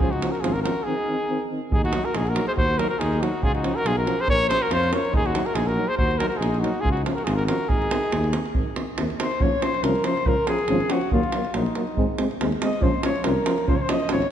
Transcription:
0.00 tuba C#2, euphonium F3 C#4, flugelhorn F4, cornet G#4, davul low
0.10 flugelhorn D#4, cornet F#4, davul high
0.21 euphonium F3 C#4, davul high
0.31 flugelhorn F#4, cornet A#4, davul high
0.40 tuba G#1, euphonium F3, flugelhorn F4, cornet G#4
0.44 euphonium C#4, davul high
0.53 flugelhorn F#4, cornet A#4, davul high
0.62 euphonium F3 C#4, flugelhorn F#4, cornet A#4, davul high
0.84 euphonium D#3 C4, flugelhorn D#4, cornet G#4
1.09 euphonium D#3 C4
1.29 euphonium D#3 C4
1.51 euphonium D#3 C4
1.71 tuba D#2, flugelhorn D#4, cornet G#4, davul low
1.84 flugelhorn D#4, cornet F#4, davul high
1.93 euphonium F#3 D#4, davul high
2.05 flugelhorn F#4, cornet A#4, davul high
2.15 tuba A#1, flugelhorn D#4, cornet G#4, davul high
2.24 flugelhorn F#4, davul high
2.29 cornet A#4
2.36 euphonium F#3 D#4, davul high
2.46 flugelhorn G#4, cornet C5
2.55 tuba D#2, flugelhorn F#4, cornet C5, davul low
2.78 euphonium F#3 D#4, flugelhorn F#4, cornet A#4, davul high
2.90 flugelhorn F#4, cornet A#4, davul high
2.99 tuba D#2, flugelhorn D#4, cornet G#4, davul high
3.13 davul high
3.20 euphonium F#3 D#4, flugelhorn D#4, cornet F#4, davul high
3.42 tuba C#2, flugelhorn F4, cornet G#4, davul low
3.53 flugelhorn D#4, cornet F#4, davul high
3.64 euphonium F3 C#4, davul high
3.76 flugelhorn F#4, cornet A#4, davul high
3.85 tuba B1, flugelhorn F4, cornet G#4, davul high
3.96 flugelhorn F#4, cornet A#4
4.06 euphonium F3 C#4, davul high
4.20 flugelhorn G#4, cornet C5
4.28 tuba A#1, flugelhorn A#4, cornet C#5, davul low
4.41 davul high
4.48 euphonium F3 C#4, flugelhorn G#4, cornet C5, davul high
4.60 flugelhorn F#4, cornet A#4, davul high
4.69 tuba F2, flugelhorn F4, davul high
4.73 cornet C5
4.84 davul high
4.91 euphonium F3 C#4, flugelhorn A#4, cornet C#5, davul high
5.05 davul high
5.11 tuba D#2, flugelhorn D#4, davul low
5.16 cornet G#4
5.24 flugelhorn D#4, cornet F#4, davul high
5.34 euphonium F#3 D#4, davul high
5.44 flugelhorn F#4, cornet A#4, davul high
5.54 tuba A#1, flugelhorn D#4, cornet G#4, davul high
5.67 flugelhorn F#4, cornet A#4, davul high
5.77 euphonium F#3 D#4
5.86 flugelhorn G#4, cornet C5
5.97 tuba D#2, flugelhorn F#4, cornet C5, davul low
6.11 davul high
6.17 euphonium F#3 D#4, flugelhorn F#4, cornet A#4, davul high
6.28 flugelhorn F#4, cornet A#4, davul high
6.37 tuba A#1, flugelhorn D#4, cornet G#4
6.42 davul high
6.55 davul high
6.59 euphonium F#3 D#4, flugelhorn D#4, cornet F#4
6.64 davul high
6.80 tuba C#2, flugelhorn F4, cornet G#4
6.85 davul low
6.91 flugelhorn D#4, cornet F#4
6.97 davul high
7.05 euphonium F3 C#4, davul high
7.15 flugelhorn F#4, cornet A#4, davul high
7.25 tuba G#1, flugelhorn F4, cornet G#4, davul high
7.36 flugelhorn F#4, cornet A#4, davul high
7.46 euphonium F3 C#4, flugelhorn F#4, cornet A#4, davul high
7.69 tuba G#1, flugelhorn D#4, cornet G#4, davul low
7.82 davul high
7.91 euphonium D#3 C4, davul high
8.03 davul high
8.12 tuba D#2, davul high
8.24 davul high
8.33 euphonium D#3 C4, davul high
8.46 davul high
8.55 tuba G#1, euphonium D#3 C4, davul low
8.76 euphonium D#3 C4, davul high
8.97 tuba D#2, euphonium D#3 C4, davul high
9.10 davul high
9.19 euphonium D#3 C4, flugelhorn C5, davul high
9.31 davul high
9.40 tuba A#1, euphonium F3 C#4, flugelhorn C#5, davul low
9.62 euphonium F3 C#4, flugelhorn C5, davul high
9.74 davul high
9.83 tuba C2, euphonium F3 C#4, flugelhorn A#4, davul high
9.95 davul high
10.04 euphonium F3 C#4, flugelhorn C5, davul high
10.17 davul high
10.25 tuba C#2, euphonium F3 C#4, flugelhorn A#4, davul low
10.47 euphonium F3 C#4, flugelhorn G#4, davul high
10.59 davul high
10.68 tuba G#1, euphonium F3 C#4, davul high
10.80 davul high
10.90 euphonium F3 C#4, flugelhorn F#4, davul high
11.01 davul high
11.12 tuba D#2, euphonium F#3 A#3, flugelhorn F4, davul low
11.23 davul high
11.32 euphonium F#3 A#3, davul high
11.45 davul high
11.54 tuba A#1, euphonium F#3 A#3, flugelhorn D#4, davul high
11.66 davul high
11.75 euphonium F#3 A#3, davul high
11.87 davul high
11.97 tuba G#1, euphonium G#3 C4, davul low
12.18 euphonium G#3 C4, davul high
12.31 davul high
12.41 tuba D#2, euphonium G#3 C4, davul high
12.52 davul high
12.61 euphonium G#3 C4, flugelhorn D#5, davul high
12.73 davul high
12.81 tuba A#1, euphonium F3 C#4, flugelhorn C5, davul low
13.03 euphonium F3 C#4, flugelhorn C#5, davul high
13.16 davul high
13.24 tuba C2, euphonium F3 C#4, flugelhorn A#4, davul high
13.46 euphonium F3 C#4, davul high
13.58 davul high
13.68 tuba C#2, euphonium F3 C#4, flugelhorn C5, davul low
13.75 flugelhorn C#5
13.81 flugelhorn C5
13.89 euphonium F3 C#4, flugelhorn D#5, davul high
14.00 davul high
14.09 tuba G#1, euphonium F3 C#4, flugelhorn C#5, davul high
14.22 davul high

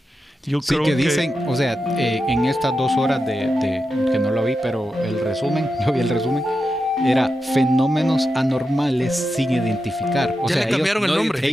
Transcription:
0.83 balafon F3 C5, flute C5
1.00 balafon F4, flute C5
1.18 flute E5
1.35 balafon F3 F4, flute F5
1.52 balafon D5
1.69 flute F5
1.86 balafon F3 F4
2.03 balafon A4
2.20 flute G5
2.37 balafon A4, flute A5
2.54 balafon B4, flute A5
2.71 flute G5
2.88 balafon C4 G5
3.05 balafon C5, flute F5
3.22 flute E5
3.39 balafon C4 C5, flute E5
3.56 balafon A5
3.90 balafon C4 C5, flute C5
4.07 balafon E5
4.41 balafon E5
4.58 balafon F5
4.92 balafon F3 C5, flute C5
5.09 balafon F4, flute C5
5.25 flute E5
5.43 balafon F3 F4, flute F5
5.61 balafon D5
5.77 flute F5
5.95 balafon F3 F4
6.12 balafon A4
6.28 flute G5
6.44 balafon A4, flute A5
6.61 balafon B4, flute G5
6.78 flute G5
6.97 balafon C4 G5
7.13 balafon C5, flute E5
7.46 balafon C4 C5, flute G5
7.98 balafon C4 C5, flute E5
8.16 balafon E5
8.50 balafon E5
8.67 balafon F5
9.00 balafon F3 C5, flute C5
9.17 balafon F4, flute C5
9.35 flute E5
9.52 balafon F3 F4, flute F5
9.69 balafon D5
9.86 flute F5
10.03 balafon F3 F4
10.20 balafon A4
10.38 flute G5

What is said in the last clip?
Yo Sí, creo que dicen, o sea, eh, en estas dos horas de, de- que no lo vi, pero el resumen, yo vi el resumen, era fenómenos anormales sin identificar. O Ya sea, le cambiaron ellos- el no nombre.